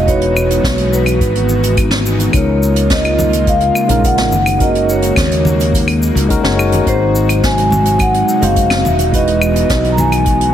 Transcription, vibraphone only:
0.07 C#5
0.93 B4
2.35 C#5
2.92 D#5
3.49 F5
4.05 F#5
4.62 D#5
4.90 C#5
6.88 C5
7.45 G#5
8.01 F#5
8.43 F5
8.87 E5
9.15 D#5
9.92 A#5
10.00 G#5

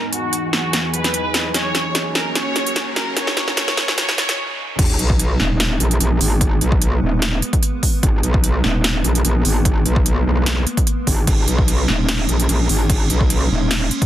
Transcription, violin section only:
0.12 F#4
0.53 F#4
0.93 B4
1.54 C#5
2.15 A#4
2.36 C#5
2.96 A#4
3.17 C#5
3.57 C#5
3.98 C#5
4.18 C#5

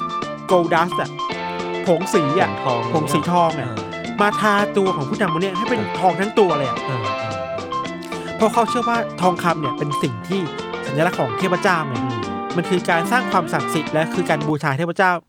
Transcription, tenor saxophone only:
1.34 F3
2.15 A#3
2.44 G3
2.72 G3
5.68 F3
6.52 A#3
6.80 G3
7.07 C4

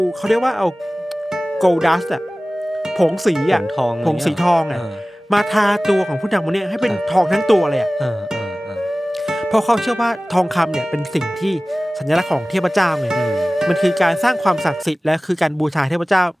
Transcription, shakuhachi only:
Already playing: D5
0.79 D5
1.77 A#4
2.28 G5
2.37 D#5
3.42 A#4
3.74 D5
4.40 D5
5.39 D#5
6.34 D5
7.23 D#5
7.41 D5
7.72 D#5
7.90 D5
8.75 C#5
8.90 D5
10.16 G5
10.23 G5
10.28 D#5
11.68 D#5
12.16 D5

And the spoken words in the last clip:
เขาเรียกว่าเอาโกลดัสอะผงสีผอะงทองผงสีทองอะามาทาตัวของผู้นำคนเนี้ยให้เป็นครับทองทั้งตัวเลยอะอ่าอ่าอ่าเพราะเขาเชื่อว่าทองคำเนี่ยเป็นสิ่งที่สัญลักษณ์ของเทพเจ้าไงอืมมันคือการสร้างความศักดิ์สิทธิ์และคือการบูชาเทพเจ้า